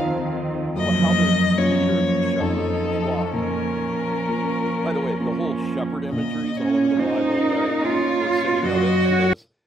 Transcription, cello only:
Already playing: D#3
0.75 F3
1.56 F3
2.40 F3
3.34 F3
6.58 C#4
6.99 D#4
7.85 F4
8.65 F#4

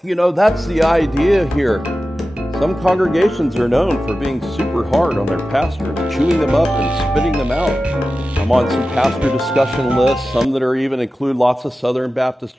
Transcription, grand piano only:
0.47 A#3 D4 F4 A4
0.99 A#3 D4 F4 G4
1.17 A3 C#4 E4 G4
1.68 A3 C#4 E4 G4
1.85 A3 C4 E4 F4
2.36 A3 C4 E4 F4
2.53 A3 C#4 E4 G4
3.04 A3 C#4 E4 G4
3.22 A#3 D4 F4 A4
3.73 A#3 D4 F4 G4
3.89 C#4 E4 G4 A4
4.41 C#4 E4 G4 A4
4.59 C4 E4 F4 A4
5.11 C4 E4 F4 A4
5.28 C#4 E4 G4 A4
5.79 C#4 E4 G4 A4
5.96 C4 E4 F4 A4
6.14 C4 E4 F4 A4
6.39 C4 E4 F4 A4
6.47 C4 E4 F4 G4
6.73 C4 E4 F4 A4
7.93 C4 C#4 E4 A#4
8.52 C4 C#4 E4 A#4
8.61 C4 C#4 E4 A#4
8.70 C4 E4 G4 A4
8.87 C4 E4 G4 A4
9.12 C4 E4 G4 A4
9.21 C4 E4 G4 C5
9.47 E3 C4 G4 C5

